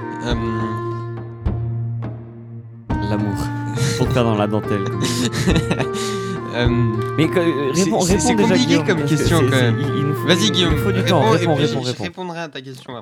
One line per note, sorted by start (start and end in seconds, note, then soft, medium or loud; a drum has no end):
0.00 2.88 A#2 medium
0.00 0.31 D#4 medium
0.00 0.31 F4 medium
0.00 0.98 G4 medium
0.00 0.58 A#4 medium
0.00 0.43 C5 medium
0.30 1.42 A#2 medium
0.30 0.39 F4 medium
0.30 1.15 F4 medium
0.30 frame drum medium
0.30 darbuka dum medium
0.39 0.45 F4 soft
0.46 0.53 F4 medium
0.54 0.61 F4 soft
0.60 0.67 F4 soft
0.60 darbuka tek medium
0.60 frame drum medium
0.68 0.77 F4 soft
0.77 0.85 F4 soft
0.85 0.90 F4 soft
0.85 darbuka ka soft
0.91 0.99 F4 medium
0.99 2.34 F4 soft
1.17 darbuka tek medium
1.17 frame drum soft
1.46 2.57 A#2 medium
1.46 darbuka dum medium
1.46 frame drum medium
1.74 darbuka ka soft
1.89 darbuka ka soft
2.02 darbuka tek medium
2.02 frame drum medium
2.32 darbuka ka soft
2.75 darbuka ka soft
2.89 8.09 A#2 medium
2.89 4.02 A#2 medium
2.89 3.19 D#4 medium
2.89 3.25 D#4 medium
2.89 darbuka dum medium
2.89 frame drum medium
3.18 4.70 D4 medium
3.18 3.31 D#4 medium
3.18 darbuka tek medium
3.18 frame drum medium
3.31 3.76 D4 medium
3.48 darbuka ka soft
3.76 4.07 A#4 medium
3.76 4.43 A#4 medium
3.76 darbuka tek medium
3.76 frame drum medium
4.05 5.17 A#2 medium
4.05 4.36 G4 medium
4.05 4.64 G4 medium
4.05 darbuka dum medium
4.05 frame drum medium
4.34 4.63 A4 medium
4.34 5.22 A4 medium
4.34 darbuka ka soft
4.49 darbuka ka soft
4.63 5.79 G4 medium
4.63 4.96 G4 medium
4.63 darbuka tek medium
4.63 frame drum medium
4.92 6.27 F4 medium
4.92 5.24 F4 medium
4.92 darbuka ka soft
5.22 5.54 A4 medium
5.22 5.57 A4 medium
5.36 darbuka ka soft
5.50 6.61 A#2 medium
5.50 6.64 A#4 medium
5.50 5.82 A#4 medium
5.50 darbuka dum medium
5.50 frame drum medium
5.79 6.93 G4 medium
5.79 6.42 G4 medium
5.79 darbuka tek medium
5.79 frame drum medium
6.36 6.65 F4 medium
6.36 darbuka tek medium
6.36 frame drum soft
6.40 6.56 F4 medium
6.54 6.67 D#4 medium
6.64 7.77 A#2 medium
6.64 7.22 F4 medium
6.64 6.94 F4 medium
6.64 darbuka dum medium
6.64 frame drum medium
6.94 8.19 G4 medium
6.94 7.27 G4 medium
7.22 8.57 F4 medium
7.22 7.90 F4 medium
7.22 darbuka tek medium
7.22 frame drum medium
7.52 darbuka tek soft
7.66 darbuka ka medium
7.80 darbuka tek medium
7.95 darbuka ka medium
8.10 9.22 A#2 medium
8.10 11.79 A#2 medium
8.10 8.37 D#3 medium
8.10 8.45 D#4 medium
8.10 riq medium
8.10 darbuka dum medium
8.10 frame drum medium
8.14 8.43 D#4 medium
8.38 8.98 D3 medium
8.38 9.89 D4 medium
8.38 9.01 D4 medium
8.38 riq medium
8.38 darbuka tek medium
8.38 frame drum medium
8.67 darbuka ka soft
8.96 9.26 A#3 medium
8.96 9.62 A#4 medium
8.96 riq medium
8.96 darbuka tek medium
8.96 frame drum medium
9.00 9.32 A#4 medium
9.25 10.38 A#2 medium
9.25 9.52 G3 medium
9.25 9.83 G4 medium
9.25 riq medium
9.25 darbuka dum medium
9.25 frame drum medium
9.31 9.60 G4 medium
9.53 9.83 A3 medium
9.53 10.41 A4 medium
9.58 9.90 A4 medium
9.83 10.03 G3 medium
9.83 11.09 G4 medium
9.83 riq medium
9.83 darbuka tek medium
9.83 frame drum medium
9.89 10.19 G4 loud
10.04 10.12 G3 medium
10.12 10.70 F3 medium
10.17 10.47 F4 medium
10.41 10.76 A4 medium
10.46 10.73 A4 loud
10.56 darbuka ka soft
10.70 11.79 A#2 medium
10.70 11.21 A#3 medium
10.70 11.58 A#4 medium
10.70 riq medium
10.70 darbuka dum loud
10.70 frame drum loud
10.75 11.06 A#4 loud
10.99 11.79 C5 medium
10.99 riq medium
10.99 darbuka tek medium
10.99 frame drum medium
11.04 11.24 C5 loud
11.22 11.32 D5 medium
11.29 11.39 C5 medium
11.29 darbuka ka soft
11.38 11.51 A#4 medium
11.49 11.63 C5 medium
11.57 11.79 A#3 medium
11.57 11.79 A#4 medium
11.57 riq soft
11.57 darbuka tek medium
11.57 frame drum medium
11.61 11.68 A#4 medium
11.68 11.75 A#4 medium
11.73 11.79 A4 medium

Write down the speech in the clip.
Euh, L'amour. Pour faire dans la dentelle. Comme... euh, Mais euh, réponds, c'est- réponds c'est déjà, compliqué Guillaume, comme que question, quand même. Il, il nous faut, Vas-y il- Guillaume, il nous faut du réponds, temps. et Réponds, puis réponds, je- répondrai à ta question après.